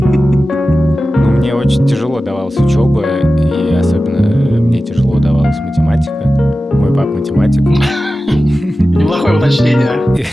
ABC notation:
X:1
M:4/4
L:1/16
Q:1/4=94
K:Db
V:1 name="Tine electric piano"
G3 [Dd]3 [Cc] [B,B]6- [B,B] z2 | F3 [Dd]3 [B,B]2 [A,A]6 z2 | z2 f4 d2 B2 A2 F2 =D2 | F4 z4 A _c B2 =d B G2 |]
V:2 name="Tine electric piano"
[G,DF]16 | [F,Ec]6 [F,CE]2 z8 | [F,B,E]8- [F,B,E]2 [F,B,E]2 z2 [A,_C]2 | z8 [A,_C=D]2 z6 |]
V:3 name="Fingered electric bass" clef=bass
D,,3 z E,,2 z D,,2 z D,, D, z4 | D,,3 z E,,2 z F,,2 z A,, D, B,,2 z C,, | D,,3 z E,,2 z D,,2 z D,, D, z2 D,,2- | D,,2 z2 =D,,2 z F,,2 z A,, _D, _C,2 z =C,, |]